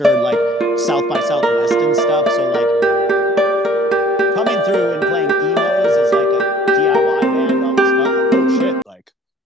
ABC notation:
X:1
M:4/4
L:1/8
Q:"Swing 16ths" 1/4=109
K:Gm
V:1 name="Ukulele"
d B F F d B F d | d B G G d B G G | d B G G d B G G | G B C C G B C C |]